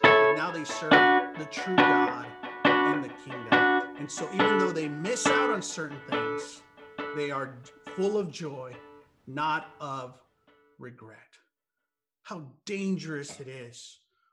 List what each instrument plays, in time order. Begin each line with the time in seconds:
0.04 clean electric guitar E4 A4 C#5
0.92 clean electric guitar D4 F#4 B4
1.78 clean electric guitar D4 F#4 B4
2.08 muted clean electric guitar stroke
2.65 clean electric guitar D4 F#4 B4
2.94 muted clean electric guitar stroke
3.52 clean electric guitar D4 F#4 B4
4.39 clean electric guitar D4 A4 B4
5.26 clean electric guitar D4 A4 B4
5.54 muted clean electric guitar stroke
6.12 clean electric guitar D4 A4 B4
6.41 muted clean electric guitar stroke
6.99 clean electric guitar D4 A4 B4
7.87 clean electric guitar D4 A4 B4
8.73 clean electric guitar D4 A4 B4
9.02 muted clean electric guitar stroke
9.61 clean electric guitar D4 A4 B4
9.89 muted clean electric guitar stroke
10.48 clean electric guitar D4 A4 B4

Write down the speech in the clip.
that now they serve the true God and the kingdom. And so, even though they miss out on certain things, they are full of joy, not of regret. How dangerous it is